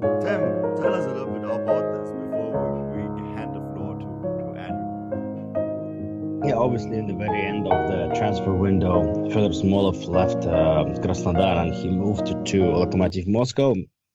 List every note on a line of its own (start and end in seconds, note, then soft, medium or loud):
0.02 1.24 G#2 medium
0.02 1.25 F4 medium
0.02 0.84 G#4 medium
0.02 0.27 C#5 medium
0.28 0.37 D#5 medium
0.37 0.47 C#5 medium
0.43 1.26 F3 medium
0.43 0.54 C5 medium
0.55 0.64 C#5 medium
0.63 0.84 A#4 medium
0.84 1.27 G#3 medium
0.84 2.08 D#4 medium
0.84 1.68 G#4 medium
0.84 1.51 C5 medium
1.27 2.49 G#2 medium
1.47 1.70 C#5 medium
1.68 2.51 D#3 soft
1.68 2.50 G#4 medium
1.68 2.50 C5 medium
1.68 2.28 D#5 medium
2.14 2.53 C4 soft
2.32 2.54 D#5 medium
2.52 5.08 C#2 medium
2.52 4.65 F4 medium
2.52 4.64 G#4 medium
2.52 4.21 C#5 medium
2.95 3.78 G#2 medium
3.37 5.08 C#3 soft
3.79 4.67 G#2 medium
4.23 5.09 F3 medium
4.23 4.64 C#5 medium
4.69 5.11 G#2 soft
4.69 5.10 F5 medium
5.12 5.54 G#2 medium
5.12 5.54 C4 soft
5.12 5.54 D#4 soft
5.12 5.55 C5 medium
5.34 5.77 D#3 soft
5.55 5.98 G#2 soft
5.55 6.39 D#4 medium
5.55 6.39 C5 soft
5.55 6.45 D#5 medium
5.78 6.20 D#3 soft
5.99 6.41 G#2 soft
6.22 6.42 D#3 soft
6.42 7.67 C#2 medium
6.42 7.24 F4 soft
6.42 7.24 G#4 soft
6.42 7.24 C#5 soft
6.42 7.30 F5 medium
6.64 7.27 G#2 soft
6.87 7.48 C#3 soft
7.08 7.69 F3 soft
7.28 7.69 G#2 soft
7.28 7.68 G#4 medium
7.28 7.72 G#5 medium
7.49 7.70 C#3 soft
7.71 8.90 D#2 medium
7.71 8.10 F#4 medium
7.71 8.10 A#4 medium
7.71 8.10 D#5 medium
7.71 8.10 F#5 medium
7.91 8.52 A#2 soft
8.11 8.72 D#3 soft
8.11 8.89 F4 medium
8.11 8.90 A#4 medium
8.11 8.96 F5 medium
8.33 8.92 F#3 medium
8.53 8.93 A#2 soft
8.74 8.93 D#3 medium
8.94 10.11 G#2 medium
8.94 9.80 D#4 medium
8.94 9.80 G#4 soft
8.94 9.80 C5 medium
8.94 9.80 D#5 medium
9.15 9.53 D#3 medium
9.34 9.73 C4 soft
9.55 9.94 D#3 medium
9.74 10.13 C4 soft
9.95 10.14 D#3 soft
10.13 10.53 A#2 medium
10.13 10.51 C#4 medium
10.13 10.51 F4 medium
10.13 10.51 C#5 medium
10.35 10.74 F3 medium
10.53 10.94 A#2 medium
10.53 11.32 D#4 medium
10.53 11.32 C5 medium
10.53 11.38 D#5 medium
10.76 11.16 F3 medium
10.95 11.34 A#2 medium
11.18 11.37 F3 soft
11.35 11.77 A#2 medium
11.35 12.15 F4 medium
11.35 12.15 C#5 medium
11.35 12.15 F5 medium
11.57 11.97 F#3 soft
11.78 12.18 A#2 soft
11.99 12.38 F#3 medium
12.18 12.59 A#2 soft
12.18 12.57 D#4 medium
12.18 12.61 D#5 medium
12.40 12.60 F#3 soft
12.60 13.10 G#2 medium
12.60 13.10 F4 medium
12.60 13.10 G#4 medium
12.60 13.10 C#5 soft
12.60 13.10 F5 medium
12.82 13.10 F3 soft
13.00 13.10 G#3 soft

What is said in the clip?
Tim, tell us a little bit about this before we, we hand the floor to, to Andrew. Yeah, obviously, in the very end of the transfer window, Fedor Smolov left uh, Krasnodar and he moved to Lokomotiv Moscow.